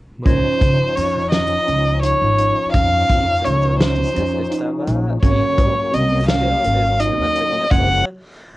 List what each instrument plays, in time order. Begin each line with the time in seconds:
0.26 upright bass C#2, tonewheel organ F3 C#4 D#4, tine electric piano C#4, violin C5, kick, closed hi-hat
0.61 upright bass C#3, kick, closed hi-hat
0.96 upright bass F2, tine electric piano C#4, violin C#5, closed hi-hat
1.31 tine electric piano C#4, violin D#5, snare, closed hi-hat
1.67 upright bass C#2, tine electric piano C#4, closed hi-hat
2.02 tine electric piano D#4, violin C#5, closed hi-hat
2.22 upright bass G#1
2.38 closed hi-hat
2.73 upright bass F2, tine electric piano C#4, violin F5, kick, closed hi-hat
3.09 upright bass F2, kick, closed hi-hat
3.44 upright bass C#2, tine electric piano C#4, violin C#5, closed hi-hat
3.80 tine electric piano C#4, violin C5, snare, closed hi-hat
4.16 upright bass F2, tine electric piano C#4, closed hi-hat
4.51 tine electric piano D#4, closed hi-hat
4.87 upright bass A#1, closed hi-hat
5.23 upright bass G#1, tonewheel organ F#3 A#3 C#4, tine electric piano C#4, violin C#5, kick, closed hi-hat
5.58 upright bass G#2, kick, closed hi-hat
5.93 upright bass C2, tine electric piano C4, violin D#5, closed hi-hat
6.29 tine electric piano C#4, violin F5, snare, closed hi-hat
6.64 upright bass G#1, tine electric piano C#4, closed hi-hat
7.00 tine electric piano D#4, violin D#5, closed hi-hat
7.18 upright bass D#2
7.36 closed hi-hat
7.71 upright bass F#1, tonewheel organ F3 G#3 A#3 C#4, tine electric piano C#4, violin F#5, kick, closed hi-hat